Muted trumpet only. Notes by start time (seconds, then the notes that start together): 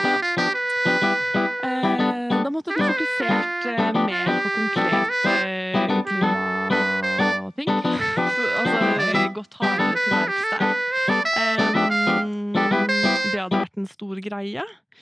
Already playing: G4
0.22 F4
0.37 G4
0.54 B4
2.70 G4
2.76 B4
2.81 D5
2.88 C5
2.97 B4
3.21 F4
4.12 F4
4.27 G4
4.76 A4
5.09 B4
5.26 C5
6.06 G4
6.23 A4
6.71 B4
7.03 C5
7.19 D5
8.00 A4
8.17 B4
8.66 C5
8.99 D5
9.14 E5
9.62 G4
9.79 A4
9.95 B4
10.28 G4
10.44 A4
10.60 B4
10.92 C5
11.09 D5
11.25 E5
11.58 D5
11.74 E5
11.90 F5
12.56 A4
12.72 B4
12.89 C5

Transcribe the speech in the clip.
Ja. Eh, da måtte de fokusert eh, mer på konkrete klimating. Så, altså Ja, ja. gått hardere til verks der. Eh, det hadde vært en stor greie.